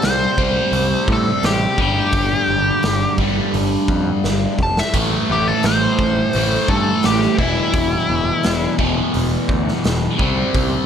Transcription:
0.00 0.26 C2 medium
0.00 0.36 C3 medium
0.00 0.40 G3 medium
0.00 0.37 C4 medium
0.00 snare loud
0.00 open hi-hat medium
0.04 1.06 C5 medium
0.38 0.60 C2 medium
0.38 1.78 G3 medium
0.38 1.77 C4 medium
0.38 kick medium
0.42 1.78 C3 medium
0.72 0.94 C2 medium
0.72 open hi-hat soft
1.08 1.30 A2 medium
1.08 kick medium
1.13 1.45 A4 medium
1.43 1.65 A1 medium
1.43 1.79 G4 medium
1.43 snare loud
1.43 open hi-hat soft
1.78 2.00 G1 medium
1.78 3.17 G2 medium
1.78 3.17 D3 medium
1.78 3.18 G3 medium
1.78 3.17 G4 medium
1.78 kick medium
2.12 2.35 G1 medium
2.12 kick loud
2.12 open hi-hat soft
2.49 2.70 G1 medium
2.83 3.06 G1 medium
2.83 snare loud
2.83 open hi-hat soft
3.18 3.40 G1 medium
3.18 4.58 D3 medium
3.18 4.57 G3 medium
3.18 kick medium
3.23 4.59 G2 medium
3.54 3.75 G1 medium
3.54 open hi-hat soft
3.88 4.10 F2 medium
3.88 kick medium
4.24 4.46 G1 medium
4.24 snare medium
4.59 4.80 F1 medium
4.59 kick medium
4.63 4.78 A5 medium
4.77 4.95 E5 medium
4.77 snare medium
4.94 5.16 A1 medium
4.94 6.32 A2 medium
4.94 6.36 E3 medium
4.94 6.34 A3 medium
4.94 kick medium
4.94 open hi-hat soft
4.94 crash medium
5.30 5.51 A1 medium
5.30 5.48 G4 medium
5.48 5.64 A4 medium
5.63 5.86 A1 medium
5.63 6.67 C5 medium
5.63 snare loud
5.63 open hi-hat soft
5.99 6.21 A1 medium
5.99 kick medium
6.33 6.56 A1 loud
6.33 7.37 A2 medium
6.33 7.42 E3 medium
6.33 open hi-hat medium
6.38 7.39 A3 medium
6.68 6.90 G2 medium
6.68 7.04 A4 medium
6.68 kick medium
7.03 7.27 A1 medium
7.03 7.39 G4 medium
7.03 snare loud
7.03 open hi-hat soft
7.22 snare soft
7.38 7.60 E1 medium
7.38 8.77 E2 medium
7.38 8.78 B2 medium
7.38 8.75 E4 medium
7.38 kick medium
7.42 8.78 E3 medium
7.73 7.96 E1 medium
7.73 kick loud
7.73 open hi-hat soft
8.10 8.31 E1 medium
8.43 8.67 E1 medium
8.43 snare loud
8.43 open hi-hat soft
8.78 9.01 E1 medium
8.78 10.19 E2 medium
8.78 10.18 B2 medium
8.78 10.17 E3 medium
8.78 kick medium
9.14 9.36 E1 medium
9.14 open hi-hat soft
9.49 9.71 D2 medium
9.49 kick medium
9.68 snare soft
9.84 10.07 E1 medium
9.84 snare loud
9.84 open hi-hat soft
10.18 10.41 C2 medium
10.18 10.86 C3 medium
10.18 10.86 G3 medium
10.18 10.86 C4 medium
10.18 kick medium
10.55 10.76 C2 medium
10.55 kick loud
10.55 open hi-hat soft

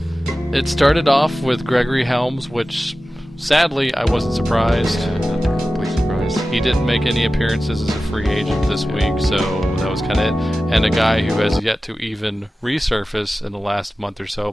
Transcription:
0.00 0.30 E2 medium
0.00 0.22 D3 medium
0.00 0.23 F#3 medium
0.00 0.25 B3 medium
0.00 0.27 E4 medium
0.00 0.27 A4 medium
0.26 1.03 D3 medium
0.26 1.03 F3 medium
0.26 1.04 A3 medium
0.26 1.04 C4 medium
0.26 cross-stick medium
0.26 closed hi-hat medium
0.30 0.90 D2 medium
0.30 0.37 E4 medium
0.37 1.08 F4 medium
0.66 closed hi-hat medium
0.89 kick medium
0.99 4.01 C#3 medium
0.99 4.03 E3 medium
1.04 4.04 G#3 medium
1.04 4.05 B3 medium
1.09 1.14 D#4 medium
1.16 4.09 E4 medium
4.05 5.18 F#1 loud
4.05 4.55 E3 loud
4.05 4.56 G#3 medium
4.05 4.56 A3 medium
4.05 4.57 B3 loud
4.05 kick loud
4.05 closed hi-hat medium
4.05 muted conga soft
4.10 4.57 F#4 loud
4.45 closed hi-hat medium
4.67 5.12 E3 medium
4.67 5.13 A3 medium
4.67 5.14 B3 medium
4.67 5.13 G#4 medium
4.67 kick medium
4.67 high conga medium
4.71 5.15 A4 medium
4.71 snare soft
4.84 snare loud
4.84 closed hi-hat medium
5.06 high conga medium
5.19 5.39 E3 medium
5.19 5.40 G#3 medium
5.19 5.41 A3 medium
5.19 5.41 B3 medium
5.19 closed hi-hat medium
5.24 5.42 C#4 medium
5.42 5.57 A1 medium
5.42 6.66 E3 medium
5.42 6.66 G#3 medium
5.42 6.67 A3 medium
5.42 kick medium
5.42 closed hi-hat soft
5.46 6.68 B3 medium
5.46 6.68 F#4 medium
5.59 closed hi-hat medium
5.59 muted conga soft
5.59 low conga medium
5.84 snare soft
5.97 6.28 B1 medium
5.97 6.20 F#4 medium
5.97 kick medium
5.97 closed hi-hat medium
5.97 muted conga soft
5.97 high conga medium
6.19 6.35 A4 medium
6.19 high conga medium
6.34 6.57 B4 medium
6.34 snare loud
6.34 closed hi-hat medium
6.34 muted conga soft
6.58 6.71 B1 medium
6.58 6.73 C#5 medium
6.58 high conga soft
6.71 7.04 D2 medium
6.71 7.99 D3 medium
6.71 8.00 F#3 medium
6.71 8.00 A3 medium
6.71 8.01 C#4 medium
6.71 6.95 B4 medium
6.71 kick medium
6.71 closed hi-hat medium
6.71 low conga medium
6.76 8.01 F#4 medium
6.96 8.06 A4 medium
7.11 8.22 D2 medium
7.11 closed hi-hat medium
7.49 closed hi-hat medium
7.72 high conga medium
7.86 snare loud
7.86 closed hi-hat medium
7.86 muted conga soft
8.10 high conga medium
8.23 8.43 D3 medium
8.23 8.44 F#3 medium
8.23 8.44 A3 medium
8.23 8.45 C#4 medium
8.23 kick medium
8.23 open hi-hat soft
8.27 8.45 F#4 medium
8.46 8.61 B1 medium
8.46 8.92 D3 medium
8.46 8.93 F#3 medium
8.46 8.93 A3 medium
8.46 8.94 C#4 medium
8.46 snare soft
8.51 8.95 F#4 medium
8.63 kick medium
8.63 closed hi-hat medium
8.63 muted conga soft
8.63 low conga medium
8.99 9.32 C#2 medium
8.99 9.98 F#3 medium
8.99 9.99 A3 medium
8.99 9.99 C#4 medium
8.99 9.97 D4 medium
8.99 9.23 F#4 medium
8.99 kick medium
8.99 closed hi-hat medium
8.99 high conga medium
9.04 10.00 F#4 medium
9.24 9.39 A4 medium
9.24 kick medium
9.24 high conga medium
9.38 9.61 B4 medium
9.38 snare loud
9.38 closed hi-hat medium
9.38 muted conga soft
9.63 9.79 E2 medium
9.63 9.76 C#5 medium
9.63 kick medium
9.63 high conga soft
9.77 10.08 B1 medium
9.77 9.99 A4 medium
9.77 closed hi-hat medium
9.77 low conga medium
10.00 10.36 F#4 medium
10.13 11.25 E2 loud
10.13 10.62 E3 loud
10.13 10.63 A3 loud
10.13 10.64 B3 loud
10.13 10.64 D4 medium
10.13 kick loud
10.13 closed hi-hat medium
10.18 10.65 F#4 loud
10.53 closed hi-hat medium
10.74 11.20 E3 medium
10.74 11.21 A3 medium
10.74 11.21 B3 medium
10.74 11.22 D4 medium
10.74 kick medium
10.74 closed hi-hat soft
10.74 high conga medium
10.79 11.22 A4 medium
10.92 snare loud
10.92 closed hi-hat medium
11.14 high conga medium
11.27 11.47 E3 medium
11.27 11.48 A3 medium
11.27 11.48 B3 medium
11.27 11.49 D4 medium
11.27 muted fingered electric bass stroke soft
11.27 snare soft
11.27 closed hi-hat medium
11.32 11.50 G#4 medium
11.49 11.60 G#2 medium
11.49 11.60 E3 medium
11.49 11.60 A3 medium
11.49 11.60 B3 medium
11.49 kick medium
11.49 closed hi-hat soft
11.54 11.60 D4 medium
11.54 11.60 A4 medium

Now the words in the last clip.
it started off with Gregory Helms, which sadly I wasn't surprised. Yeah, not a complete surprise. He didn't make any appearances as a free agent this Yeah. week, so that was kind of it. And a guy who has yet to even resurface in the last month or so,